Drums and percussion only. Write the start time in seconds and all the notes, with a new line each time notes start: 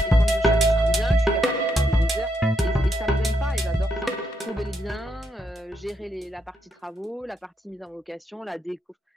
0.12 kick
0.28 closed hi-hat
0.45 cross-stick
0.61 closed hi-hat
0.94 closed hi-hat
1.10 kick
1.27 cross-stick
1.44 cross-stick, closed hi-hat
1.76 closed hi-hat
1.93 kick
2.09 closed hi-hat
2.59 kick, cross-stick, closed hi-hat
2.67 cross-stick
2.75 kick, cross-stick
2.84 cross-stick
2.92 closed hi-hat
3.08 cross-stick
3.25 closed hi-hat
3.58 closed hi-hat
3.74 kick
3.91 cross-stick
3.96 cross-stick
4.02 cross-stick
4.07 cross-stick, closed hi-hat
4.13 cross-stick
4.18 cross-stick
4.40 cross-stick, closed hi-hat
4.49 cross-stick
4.57 cross-stick
4.65 cross-stick
4.73 closed hi-hat
4.90 kick, cross-stick
5.23 closed hi-hat
5.39 kick
5.56 closed hi-hat
5.72 cross-stick
5.89 closed hi-hat
6.21 closed hi-hat
6.38 kick
6.54 cross-stick
6.71 cross-stick, closed hi-hat
6.79 closed hi-hat
6.87 closed hi-hat
6.96 closed hi-hat
7.04 closed hi-hat
7.20 kick
7.37 closed hi-hat
7.86 kick, cross-stick, closed hi-hat